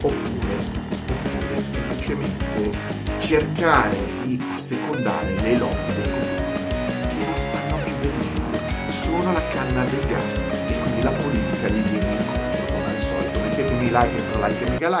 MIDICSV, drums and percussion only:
0, 0, Header, 1, 2, 480
1, 0, Start_track
1, 0, Tempo, 331492
1, 119, Time_signature, 4, 2, 24, 8
1, 21409, End_track
2, 0, Start_track
2, 0, Title_t, "Drums"
2, 13, Note_on_c, 9, 36, 77
2, 123, Note_on_c, 9, 49, 61
2, 131, Note_off_c, 9, 36, 0
2, 131, Note_on_c, 9, 36, 96
2, 268, Note_off_c, 9, 49, 0
2, 275, Note_off_c, 9, 36, 0
2, 365, Note_on_c, 9, 38, 105
2, 509, Note_off_c, 9, 38, 0
2, 604, Note_on_c, 9, 49, 56
2, 609, Note_on_c, 9, 36, 108
2, 748, Note_off_c, 9, 49, 0
2, 754, Note_off_c, 9, 36, 0
2, 862, Note_on_c, 9, 38, 114
2, 967, Note_on_c, 9, 36, 71
2, 1007, Note_off_c, 9, 38, 0
2, 1074, Note_on_c, 9, 49, 66
2, 1084, Note_off_c, 9, 36, 0
2, 1084, Note_on_c, 9, 36, 99
2, 1219, Note_off_c, 9, 49, 0
2, 1229, Note_off_c, 9, 36, 0
2, 1335, Note_on_c, 9, 38, 119
2, 1480, Note_off_c, 9, 38, 0
2, 1570, Note_on_c, 9, 36, 107
2, 1571, Note_on_c, 9, 49, 56
2, 1715, Note_off_c, 9, 36, 0
2, 1716, Note_off_c, 9, 49, 0
2, 1819, Note_on_c, 9, 38, 114
2, 1929, Note_on_c, 9, 36, 81
2, 1964, Note_off_c, 9, 38, 0
2, 2048, Note_off_c, 9, 36, 0
2, 2048, Note_on_c, 9, 36, 93
2, 2051, Note_on_c, 9, 49, 63
2, 2193, Note_off_c, 9, 36, 0
2, 2196, Note_off_c, 9, 49, 0
2, 2291, Note_on_c, 9, 38, 118
2, 2436, Note_off_c, 9, 38, 0
2, 2524, Note_on_c, 9, 36, 100
2, 2526, Note_on_c, 9, 49, 64
2, 2669, Note_off_c, 9, 36, 0
2, 2671, Note_off_c, 9, 49, 0
2, 2769, Note_on_c, 9, 38, 112
2, 2879, Note_on_c, 9, 36, 88
2, 2914, Note_off_c, 9, 38, 0
2, 2995, Note_on_c, 9, 49, 58
2, 3000, Note_off_c, 9, 36, 0
2, 3000, Note_on_c, 9, 36, 97
2, 3140, Note_off_c, 9, 49, 0
2, 3145, Note_off_c, 9, 36, 0
2, 3244, Note_on_c, 9, 38, 121
2, 3389, Note_off_c, 9, 38, 0
2, 3475, Note_on_c, 9, 49, 54
2, 3480, Note_on_c, 9, 36, 100
2, 3620, Note_off_c, 9, 49, 0
2, 3625, Note_off_c, 9, 36, 0
2, 3723, Note_on_c, 9, 38, 113
2, 3839, Note_on_c, 9, 36, 82
2, 3868, Note_off_c, 9, 38, 0
2, 3946, Note_on_c, 9, 49, 61
2, 3961, Note_off_c, 9, 36, 0
2, 3961, Note_on_c, 9, 36, 100
2, 4090, Note_off_c, 9, 49, 0
2, 4106, Note_off_c, 9, 36, 0
2, 4203, Note_on_c, 9, 38, 101
2, 4348, Note_off_c, 9, 38, 0
2, 4424, Note_on_c, 9, 49, 61
2, 4443, Note_on_c, 9, 36, 108
2, 4569, Note_off_c, 9, 49, 0
2, 4587, Note_off_c, 9, 36, 0
2, 4689, Note_on_c, 9, 38, 113
2, 4810, Note_on_c, 9, 36, 78
2, 4834, Note_off_c, 9, 38, 0
2, 4913, Note_on_c, 9, 49, 60
2, 4930, Note_off_c, 9, 36, 0
2, 4930, Note_on_c, 9, 36, 95
2, 5058, Note_off_c, 9, 49, 0
2, 5075, Note_off_c, 9, 36, 0
2, 5190, Note_on_c, 9, 38, 109
2, 5335, Note_off_c, 9, 38, 0
2, 5416, Note_on_c, 9, 49, 60
2, 5419, Note_on_c, 9, 36, 102
2, 5561, Note_off_c, 9, 49, 0
2, 5564, Note_off_c, 9, 36, 0
2, 5678, Note_on_c, 9, 38, 125
2, 5778, Note_on_c, 9, 36, 81
2, 5823, Note_off_c, 9, 38, 0
2, 5923, Note_off_c, 9, 36, 0
2, 7355, Note_on_c, 9, 38, 56
2, 7499, Note_off_c, 9, 38, 0
2, 7567, Note_on_c, 9, 43, 81
2, 7711, Note_off_c, 9, 43, 0
2, 7804, Note_on_c, 9, 57, 127
2, 7807, Note_on_c, 9, 36, 122
2, 7949, Note_off_c, 9, 57, 0
2, 7952, Note_off_c, 9, 36, 0
2, 8052, Note_on_c, 9, 38, 125
2, 8196, Note_off_c, 9, 38, 0
2, 8277, Note_on_c, 9, 51, 81
2, 8285, Note_on_c, 9, 36, 121
2, 8422, Note_off_c, 9, 51, 0
2, 8429, Note_off_c, 9, 36, 0
2, 8532, Note_on_c, 9, 38, 127
2, 8677, Note_off_c, 9, 38, 0
2, 8753, Note_on_c, 9, 51, 86
2, 8759, Note_on_c, 9, 36, 125
2, 8898, Note_off_c, 9, 51, 0
2, 8904, Note_off_c, 9, 36, 0
2, 9011, Note_on_c, 9, 38, 125
2, 9156, Note_off_c, 9, 38, 0
2, 9237, Note_on_c, 9, 51, 80
2, 9238, Note_on_c, 9, 36, 112
2, 9382, Note_off_c, 9, 51, 0
2, 9383, Note_off_c, 9, 36, 0
2, 9493, Note_on_c, 9, 38, 119
2, 9637, Note_off_c, 9, 38, 0
2, 9714, Note_on_c, 9, 36, 121
2, 9722, Note_on_c, 9, 51, 92
2, 9859, Note_off_c, 9, 36, 0
2, 9867, Note_off_c, 9, 51, 0
2, 9975, Note_on_c, 9, 38, 110
2, 10120, Note_off_c, 9, 38, 0
2, 10193, Note_on_c, 9, 51, 78
2, 10194, Note_on_c, 9, 36, 114
2, 10338, Note_off_c, 9, 36, 0
2, 10338, Note_off_c, 9, 51, 0
2, 10450, Note_on_c, 9, 38, 119
2, 10595, Note_off_c, 9, 38, 0
2, 10665, Note_on_c, 9, 51, 89
2, 10669, Note_on_c, 9, 36, 119
2, 10810, Note_off_c, 9, 51, 0
2, 10814, Note_off_c, 9, 36, 0
2, 10914, Note_on_c, 9, 38, 127
2, 11059, Note_off_c, 9, 38, 0
2, 11141, Note_on_c, 9, 51, 69
2, 11151, Note_on_c, 9, 36, 119
2, 11285, Note_off_c, 9, 51, 0
2, 11296, Note_off_c, 9, 36, 0
2, 11395, Note_on_c, 9, 38, 127
2, 11540, Note_off_c, 9, 38, 0
2, 11635, Note_on_c, 9, 51, 84
2, 11638, Note_on_c, 9, 36, 118
2, 11779, Note_off_c, 9, 51, 0
2, 11783, Note_off_c, 9, 36, 0
2, 11884, Note_on_c, 9, 38, 112
2, 12029, Note_off_c, 9, 38, 0
2, 12104, Note_on_c, 9, 51, 79
2, 12119, Note_on_c, 9, 36, 117
2, 12248, Note_off_c, 9, 51, 0
2, 12264, Note_off_c, 9, 36, 0
2, 12369, Note_on_c, 9, 38, 127
2, 12514, Note_off_c, 9, 38, 0
2, 12596, Note_on_c, 9, 51, 82
2, 12605, Note_on_c, 9, 36, 112
2, 12740, Note_off_c, 9, 51, 0
2, 12750, Note_off_c, 9, 36, 0
2, 12872, Note_on_c, 9, 38, 123
2, 13017, Note_off_c, 9, 38, 0
2, 13088, Note_on_c, 9, 36, 115
2, 13089, Note_on_c, 9, 51, 89
2, 13233, Note_off_c, 9, 36, 0
2, 13234, Note_off_c, 9, 51, 0
2, 13339, Note_on_c, 9, 38, 123
2, 13484, Note_off_c, 9, 38, 0
2, 13554, Note_on_c, 9, 51, 82
2, 13568, Note_on_c, 9, 36, 114
2, 13699, Note_off_c, 9, 51, 0
2, 13713, Note_off_c, 9, 36, 0
2, 13818, Note_on_c, 9, 38, 126
2, 13963, Note_off_c, 9, 38, 0
2, 14036, Note_on_c, 9, 51, 85
2, 14046, Note_on_c, 9, 36, 119
2, 14181, Note_off_c, 9, 51, 0
2, 14191, Note_off_c, 9, 36, 0
2, 14296, Note_on_c, 9, 38, 118
2, 14441, Note_off_c, 9, 38, 0
2, 14507, Note_on_c, 9, 51, 77
2, 14524, Note_on_c, 9, 36, 121
2, 14652, Note_off_c, 9, 51, 0
2, 14669, Note_off_c, 9, 36, 0
2, 14766, Note_on_c, 9, 38, 124
2, 14910, Note_off_c, 9, 38, 0
2, 14981, Note_on_c, 9, 51, 76
2, 15000, Note_on_c, 9, 36, 112
2, 15126, Note_off_c, 9, 51, 0
2, 15145, Note_off_c, 9, 36, 0
2, 15250, Note_on_c, 9, 38, 117
2, 15394, Note_off_c, 9, 38, 0
2, 15463, Note_on_c, 9, 49, 111
2, 15482, Note_on_c, 9, 36, 125
2, 15608, Note_off_c, 9, 49, 0
2, 15626, Note_off_c, 9, 36, 0
2, 15731, Note_on_c, 9, 38, 120
2, 15876, Note_off_c, 9, 38, 0
2, 15950, Note_on_c, 9, 51, 80
2, 15961, Note_on_c, 9, 36, 121
2, 16095, Note_off_c, 9, 51, 0
2, 16106, Note_off_c, 9, 36, 0
2, 16214, Note_on_c, 9, 38, 127
2, 16359, Note_off_c, 9, 38, 0
2, 16432, Note_on_c, 9, 51, 86
2, 16440, Note_on_c, 9, 36, 117
2, 16577, Note_off_c, 9, 51, 0
2, 16585, Note_off_c, 9, 36, 0
2, 16698, Note_on_c, 9, 38, 113
2, 16843, Note_off_c, 9, 38, 0
2, 16923, Note_on_c, 9, 51, 80
2, 16925, Note_on_c, 9, 36, 123
2, 17068, Note_off_c, 9, 51, 0
2, 17070, Note_off_c, 9, 36, 0
2, 17172, Note_on_c, 9, 38, 115
2, 17317, Note_off_c, 9, 38, 0
2, 17401, Note_on_c, 9, 51, 92
2, 17403, Note_on_c, 9, 36, 127
2, 17546, Note_off_c, 9, 51, 0
2, 17548, Note_off_c, 9, 36, 0
2, 17673, Note_on_c, 9, 38, 118
2, 17818, Note_off_c, 9, 38, 0
2, 17887, Note_on_c, 9, 36, 126
2, 17892, Note_on_c, 9, 51, 86
2, 18031, Note_off_c, 9, 36, 0
2, 18037, Note_off_c, 9, 51, 0
2, 18158, Note_on_c, 9, 38, 126
2, 18303, Note_off_c, 9, 38, 0
2, 18369, Note_on_c, 9, 36, 127
2, 18381, Note_on_c, 9, 51, 86
2, 18514, Note_off_c, 9, 36, 0
2, 18526, Note_off_c, 9, 51, 0
2, 18639, Note_on_c, 9, 38, 122
2, 18784, Note_off_c, 9, 38, 0
2, 18854, Note_on_c, 9, 36, 116
2, 18863, Note_on_c, 9, 51, 75
2, 18999, Note_off_c, 9, 36, 0
2, 19008, Note_off_c, 9, 51, 0
2, 19116, Note_on_c, 9, 38, 116
2, 19260, Note_off_c, 9, 38, 0
2, 19328, Note_on_c, 9, 36, 115
2, 19332, Note_on_c, 9, 51, 93
2, 19473, Note_off_c, 9, 36, 0
2, 19477, Note_off_c, 9, 51, 0
2, 19583, Note_on_c, 9, 38, 121
2, 19728, Note_off_c, 9, 38, 0
2, 19811, Note_on_c, 9, 36, 112
2, 19814, Note_on_c, 9, 51, 82
2, 19956, Note_off_c, 9, 36, 0
2, 19959, Note_off_c, 9, 51, 0
2, 20060, Note_on_c, 9, 38, 127
2, 20205, Note_off_c, 9, 38, 0
2, 20284, Note_on_c, 9, 51, 89
2, 20288, Note_on_c, 9, 36, 121
2, 20429, Note_off_c, 9, 51, 0
2, 20433, Note_off_c, 9, 36, 0
2, 20539, Note_on_c, 9, 38, 122
2, 20684, Note_off_c, 9, 38, 0
2, 20757, Note_on_c, 9, 51, 79
2, 20765, Note_on_c, 9, 36, 112
2, 20902, Note_off_c, 9, 51, 0
2, 20910, Note_off_c, 9, 36, 0
2, 21007, Note_on_c, 9, 38, 119
2, 21152, Note_off_c, 9, 38, 0
2, 21235, Note_on_c, 9, 51, 88
2, 21248, Note_on_c, 9, 36, 124
2, 21380, Note_off_c, 9, 51, 0
2, 21393, Note_off_c, 9, 36, 0
2, 21409, End_track
0, 0, End_of_file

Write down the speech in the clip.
oppure, oppure semplicemente cercare di assecondare le lobby dei costruttori che non stanno più vendendo, sono la canna del gas e quindi la politica gli viene incontro come al solito. Mettetemi like, stra like e mega